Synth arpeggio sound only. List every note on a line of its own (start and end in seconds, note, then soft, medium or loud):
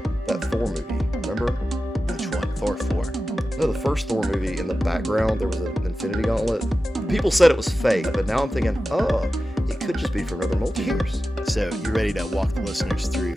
0.05 0.09 D#4 medium
0.29 0.35 C4 medium
0.52 0.59 C4 medium
0.90 0.94 A#3 medium
1.13 1.16 C5 medium
1.24 1.28 D#4 medium
1.48 1.54 C4 medium
1.71 1.78 C4 medium
2.09 2.14 A#3 medium
2.32 2.35 C5 medium
2.43 2.47 D#4 medium
2.67 2.73 C4 medium
2.90 2.97 C4 medium
3.28 3.33 A#3 medium
3.52 3.55 C5 medium
3.62 3.66 D#4 medium
3.86 3.92 C4 medium
4.23 4.28 A#3 medium
4.47 4.50 C5 medium
4.57 4.61 D#4 medium
4.81 4.87 C4 medium
5.05 5.11 C4 medium
5.42 5.47 A#3 medium
5.66 5.69 C5 medium
5.76 5.80 D#4 medium
6.00 6.06 C4 medium
6.24 6.30 C4 medium
6.61 6.66 A#3 medium
6.85 6.88 C5 medium
6.95 6.99 D#4 medium
7.19 7.25 C4 medium
7.43 7.49 C4 medium
7.80 7.85 A#3 medium
8.04 8.07 C5 medium
8.14 8.18 D#4 medium
8.38 8.44 C4 medium
8.62 8.68 C4 medium
8.99 9.04 A#3 medium
9.23 9.26 C5 medium
9.33 9.37 D#4 medium
9.57 9.64 C4 medium
9.81 9.87 C4 medium
10.18 10.23 A#3 medium
10.42 10.45 C5 medium
10.52 10.56 D#4 medium
10.76 10.86 C4 medium
10.90 10.95 G4 loud
11.00 11.06 G4 medium
11.37 11.45 G4 loud
11.61 11.64 C5 medium
11.71 11.75 D#4 medium
11.95 12.02 C4 medium
12.19 12.25 C4 medium
12.56 12.64 C5 medium
12.80 12.83 C5 medium
12.90 12.94 D#4 medium
13.14 13.21 C4 medium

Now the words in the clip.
that Thor movie. Remember? Which one? Thor 4? No, the first Thor movie in the background there was an Infinity Gauntlet. People said it was fake, but now I'm thinking, oh, it could just be from another multiverse. So you ready to walk the listeners through